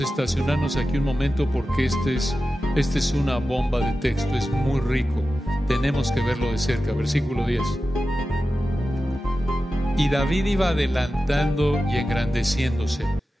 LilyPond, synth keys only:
\new Staff \with { instrumentName = "Synth keys" } { \time 4/4 \key f \dorian \tempo 4 = 127 <aes c' f' g' aes'>8 r16 <aes c' f' g' aes'>16 r16 <aes c' f' g' aes'>4~ <aes c' f' g' aes'>16 r4. | <aes c' f' g' aes'>16 r16 <aes c' f' g' bes'>8 r8 <aes c' f' g' aes'>4~ <aes c' f' g' aes'>16 r4 r16 | <g bes d' g' bes'>8 r16 <g bes d' g' bes'>16 r16 <g bes d' g' bes'>4~ <g bes d' g' bes'>16 r4. | <g bes d' g' c''>16 r16 <g bes d' g' bes'>8 r8 <g bes d' g' bes'>4~ <g bes d' g' bes'>16 r4 r16 |
<aes c' f' g' aes'>8 r16 <aes c' f' g' aes'>16 r16 <aes c' f' g' aes'>4~ <aes c' f' g' aes'>16 r4. | <aes c' f' g' aes'>16 r16 <aes c' f' g' aes'>8 r8 <aes c' f' g' aes'>4~ <aes c' f' g' aes'>16 r4 r16 | <g bes d' g' bes'>8 r16 <g bes d' g' c''>16 r16 <g bes d' g' bes'>4~ <g bes d' g' bes'>16 r4. | }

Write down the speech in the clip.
estacionarnos aquí un momento porque este es, este es una bomba de texto, es muy rico tenemos que verlo de cerca. Versículo 10. Y David iba adelantando y engrandeciéndose.